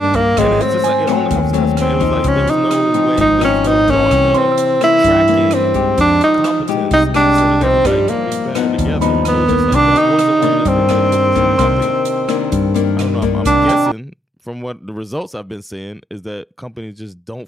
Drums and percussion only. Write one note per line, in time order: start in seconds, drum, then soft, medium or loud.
0.14 kick medium
0.14 closed hi-hat soft
0.37 kick medium
0.37 cross-stick medium
0.37 closed hi-hat soft
0.61 closed hi-hat soft
0.84 closed hi-hat soft
1.08 cross-stick medium
1.08 closed hi-hat soft
1.31 kick medium
1.31 closed hi-hat soft
1.54 closed hi-hat soft
1.77 cross-stick soft
1.77 closed hi-hat soft
2.01 kick medium
2.01 closed hi-hat soft
2.24 kick medium
2.24 closed hi-hat soft
2.47 closed hi-hat soft
2.71 cross-stick medium
2.71 closed hi-hat soft
2.94 closed hi-hat soft
3.18 kick medium
3.18 closed hi-hat soft
3.41 cross-stick medium
3.41 closed hi-hat soft
3.64 closed hi-hat soft
3.88 kick soft
3.88 closed hi-hat soft
4.11 kick medium
4.11 cross-stick medium
4.11 closed hi-hat soft
4.34 closed hi-hat soft
4.58 closed hi-hat soft
4.81 cross-stick medium
4.81 closed hi-hat soft
5.04 kick medium
5.04 closed hi-hat soft
5.28 closed hi-hat soft
5.51 cross-stick medium
5.51 closed hi-hat soft
5.74 kick medium
5.74 closed hi-hat soft
5.98 kick medium
5.98 closed hi-hat soft
6.21 closed hi-hat soft
6.44 cross-stick medium
6.44 closed hi-hat soft
6.68 closed hi-hat soft
6.91 kick medium
6.91 closed hi-hat soft
7.14 cross-stick medium
7.14 closed hi-hat soft
7.38 closed hi-hat soft
7.61 kick medium
7.61 closed hi-hat soft
7.85 kick medium
7.85 cross-stick medium
7.85 closed hi-hat soft
8.08 closed hi-hat soft
8.32 closed hi-hat soft
8.55 cross-stick medium
8.55 closed hi-hat soft
8.78 kick medium
8.78 closed hi-hat soft
9.02 closed hi-hat soft
9.25 cross-stick medium
9.25 closed hi-hat soft
9.49 kick medium
9.49 closed hi-hat soft
9.72 kick medium
9.72 closed hi-hat soft
9.96 closed hi-hat soft
10.19 cross-stick medium
10.19 closed hi-hat soft
10.42 closed hi-hat soft
10.65 kick medium
10.65 closed hi-hat soft
10.89 cross-stick medium
10.89 closed hi-hat soft
11.12 closed hi-hat soft
11.36 kick medium
11.36 closed hi-hat soft
11.59 kick medium
11.59 cross-stick medium
11.59 closed hi-hat soft
11.82 closed hi-hat soft
12.05 closed hi-hat soft
12.29 cross-stick medium
12.29 closed hi-hat soft
12.52 kick medium
12.52 closed hi-hat soft
12.76 closed hi-hat soft
12.99 cross-stick medium
12.99 closed hi-hat soft
13.22 kick medium
13.22 closed hi-hat soft
13.45 kick medium
13.45 closed hi-hat soft
13.45 shaker medium
13.69 closed hi-hat soft
13.69 shaker soft